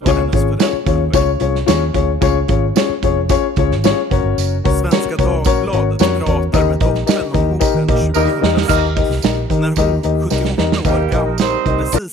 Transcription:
0.06 fingered electric bass C#2, upright piano C#4 F4 G#4 C#5, kick, closed hi-hat, tambourine
0.32 fingered electric bass G#1, upright piano C#4 F4 G#4 C#5, kick, closed hi-hat
0.59 upright piano C#4 F4 G#4 C#5, snare, closed hi-hat, tambourine
0.73 muted fingered electric bass stroke
0.85 fingered electric bass D#2, upright piano C#4 F4 G#4 C#5, kick, closed hi-hat
1.13 fingered electric bass C#2, upright piano C#4 F4 G#4 C#5, kick, closed hi-hat, tambourine
1.40 fingered electric bass C2, upright piano C#4 F4 G#4 C#5, closed hi-hat
1.55 snare
1.66 fingered electric bass D#2, upright piano C#4 F4 G#4 C#5, snare, closed hi-hat, tambourine
1.93 fingered electric bass D2, upright piano C#4 F4 G#4 C#5, kick, closed hi-hat
2.21 fingered electric bass C#2, upright piano C#4 F4 G#4 C#5, kick, closed hi-hat, tambourine
2.48 fingered electric bass G#1, upright piano C#4 F4 G#4 C#5, kick, closed hi-hat
2.75 upright piano C#4 F4 G#4 C#5, snare, closed hi-hat, tambourine
2.89 muted fingered electric bass stroke
3.02 fingered electric bass F1, upright piano C#4 F4 G#4 C#5, kick, closed hi-hat
3.29 upright piano C#4 F4 G#4 C#5, kick, closed hi-hat, tambourine
3.56 fingered electric bass C#2, upright piano C#4 F4 G#4 C#5, kick, closed hi-hat
3.71 fingered electric bass G#1, snare
3.84 upright piano C#4 F4 G#4 C#5, snare, closed hi-hat, tambourine
4.10 fingered electric bass F#1, upright piano C#4 F#4 A#4 C#5, kick, closed hi-hat
4.24 fingered electric bass G1
4.38 fingered electric bass F#1, closed hi-hat, tambourine
4.64 fingered electric bass C#2, upright piano C#4 F#4 A#4 C#5, kick, closed hi-hat
4.91 upright piano C#4 F#4 A#4 C#5, snare, closed hi-hat, tambourine
5.05 muted fingered electric bass stroke
5.18 fingered electric bass C2, upright piano C#4 F#4 A#4 C#5, kick, closed hi-hat
5.45 fingered electric bass A#1, upright piano C#4 F#4 A#4 C#5, kick, closed hi-hat, tambourine
5.72 fingered electric bass G#1, upright piano C#4 F#4 A#4 C#5, closed hi-hat
5.99 fingered electric bass F2, upright piano C#4 F#4 A#4 C#5, snare, closed hi-hat, tambourine
6.26 fingered electric bass E2, upright piano C#4 F#4 A#4 C#5, kick, closed hi-hat
6.53 fingered electric bass D#2, upright piano D#4 G4 A#4 D#5, kick, closed hi-hat, tambourine
6.80 fingered electric bass A#1, upright piano D#4 G4 A#4 D#5, kick, closed hi-hat
6.95 snare
7.06 upright piano D#4 G4 A#4 D#5, snare, closed hi-hat, tambourine
7.21 muted fingered electric bass stroke
7.32 fingered electric bass D#2, upright piano D#4 G4 A#4 D#5, kick, closed hi-hat
7.59 upright piano D#4 G4 A#4 D#5, kick, closed hi-hat, tambourine
7.74 fingered electric bass D#3
7.88 fingered electric bass A#2, horn section D#3 G3 A#3 G4, upright piano D#4 G4 A#4 D#5, kick, closed hi-hat
8.01 fingered electric bass D#2
8.14 fingered electric bass D#2, horn section G3 A#3 D#4 A#4, upright piano D#4 G4 A#4 D#5, tambourine
8.41 fingered electric bass E2, upright piano D#4 G4 A#4 D#5, snare
8.57 snare
8.68 fingered electric bass D#2, horn section G3 A#3 D#4 A#4, upright piano D#4 G4 A#4 D#5, kick, crash, tambourine
8.96 upright piano D#4 G4 A#4 D#5, kick, closed hi-hat
9.10 fingered electric bass C2, snare
9.22 fingered electric bass A#1, upright piano D#4 G4 A#4 D#5, snare, closed hi-hat, tambourine
9.49 fingered electric bass D#3, upright piano D#4 G4 A#4 D#5, kick, closed hi-hat
9.76 fingered electric bass D#2, upright piano D#4 G4 A#4 D#5, kick, closed hi-hat, tambourine
10.03 fingered electric bass D#2, upright piano D#4 G4 A#4 D#5, closed hi-hat
10.30 fingered electric bass C2, upright piano D#4 G4 A#4 D#5, snare, tambourine
10.45 snare
10.57 fingered electric bass E2, upright piano D#4 G4 A#4 D#5, snare
10.72 snare
10.84 fingered electric bass D#2, horn section D#3 G3 A#3 G4, upright piano D#4 G4 A#4 D#5, kick, closed hi-hat, tambourine
11.12 fingered electric bass A#1, upright piano D#4 G4 A#4 D#5, kick, closed hi-hat
11.25 horn section G3 A#3 D#4 A#4
11.38 horn section G3 C4 D#4 C5, upright piano D#4 G4 A#4 C5, snare, closed hi-hat, tambourine
11.66 fingered electric bass C2, upright piano D#4 G4 A#4 D#5, kick, closed hi-hat
11.92 fingered electric bass A#1, horn section F3 A#3 D4 A#4, upright piano D4 F4 A#4 D5, kick, closed hi-hat, tambourine

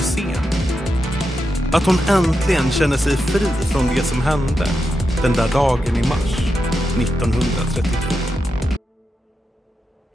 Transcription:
Already playing: wobble bass A1, synth drone D3 B3 A4, synth stab D4 A4 B4
0.00 synth arpeggio sound E4, closed hi-hat
0.09 kick, snare
0.17 closed hi-hat, cabasa
0.35 wobble bass A1, synth arpeggio sound B4, kick, snare, closed hi-hat, cabasa
0.43 snare
0.52 snare, closed hi-hat, cabasa
0.60 kick, snare
0.69 synth arpeggio sound E4, closed hi-hat, cabasa
0.78 cabasa
0.86 detuned saw bass B1, synth arpeggio sound E4, kick, closed hi-hat, cabasa
0.95 cabasa
1.03 synth stab D4 A4 B4, closed hi-hat
1.12 synth stab D4 A4 B4, cabasa
1.21 synth arpeggio sound E5, snare, closed hi-hat, cabasa
1.38 synth arpeggio sound E4, closed hi-hat, open hi-hat
1.47 snare
1.55 closed hi-hat, cabasa
1.72 detuned saw bass B1, synth arpeggio sound B4, kick, snare, closed hi-hat, cabasa
1.81 snare, closed hi-hat
1.90 snare, closed hi-hat, cabasa
1.98 snare, closed hi-hat
2.07 synth arpeggio sound F#4, snare, closed hi-hat, cabasa
2.16 snare, closed hi-hat, cabasa
2.24 wobble bass A1, synth arpeggio sound E5, kick, closed hi-hat, cabasa
2.33 snare, cabasa
2.41 synth stab D4 A4 B4, closed hi-hat
2.50 synth stab D4 A4 B4, cabasa
2.59 synth arpeggio sound F#4, snare, closed hi-hat, cabasa
2.76 detuned saw bass A1, synth arpeggio sound E4, closed hi-hat, cabasa
2.85 kick, snare
2.93 snare, closed hi-hat, cabasa
3.02 snare, closed hi-hat
3.10 synth arpeggio sound E4, snare, closed hi-hat, cabasa
3.19 snare
3.28 synth arpeggio sound F#4, snare, closed hi-hat, cabasa
3.45 synth stab E4 G4 B4, synth arpeggio sound E5, closed hi-hat, open hi-hat, cabasa
3.54 cabasa
3.62 detuned saw bass E1, synth drone E3 B3 G4, kick, closed hi-hat, crash, cabasa
3.71 snare, cabasa
3.79 synth stab E4 G4 B4, closed hi-hat
3.88 synth stab E4 G4 B4, cabasa
3.97 snare, closed hi-hat, cabasa
4.14 detuned saw bass E1, closed hi-hat, open hi-hat
4.22 snare
4.31 closed hi-hat, cabasa
4.48 kick, closed hi-hat, cabasa
4.57 snare
4.65 snare, closed hi-hat, cabasa
4.74 detuned saw bass D#1
4.83 snare, closed hi-hat, open hi-hat, cabasa
4.91 snare, cabasa
5.00 detuned saw bass E1, kick, closed hi-hat, cabasa
5.09 snare, cabasa
5.17 synth stab E4 G4 B4, closed hi-hat
5.26 synth stab E4 G4 B4, cabasa
5.34 snare, closed hi-hat, cabasa
5.52 wobble bass E1, closed hi-hat
5.60 kick, snare
5.69 closed hi-hat, cabasa
5.86 wobble bass E1, kick, snare, closed hi-hat, cabasa
5.95 snare
6.03 snare, closed hi-hat, cabasa
6.12 kick, snare
6.21 closed hi-hat, open hi-hat, cabasa
6.29 cabasa
6.38 detuned saw bass E1, kick, closed hi-hat, cabasa
6.47 snare, cabasa
6.55 synth stab E4 G4 B4, closed hi-hat
6.64 synth stab E4 G4 B4, cabasa
6.72 snare, closed hi-hat, cabasa
6.90 detuned saw bass E1, closed hi-hat, open hi-hat
6.98 snare
7.07 closed hi-hat, cabasa
7.24 kick, closed hi-hat, cabasa
7.33 snare
7.41 snare, closed hi-hat, cabasa
7.59 snare, closed hi-hat, open hi-hat, cabasa
7.67 snare, cabasa
7.76 detuned saw bass E1, kick, closed hi-hat, cabasa
7.85 snare, cabasa
7.93 synth stab E4 G4 B4, closed hi-hat
8.02 synth stab E4 G4 B4, cabasa
8.10 snare, closed hi-hat, cabasa
8.28 detuned saw bass F#1, closed hi-hat
8.36 kick
8.45 closed hi-hat, cabasa
8.62 kick, closed hi-hat, cabasa
8.71 snare

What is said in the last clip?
scen att hon äntligen känner sig fri från det som hände den där dagen i mars 1932.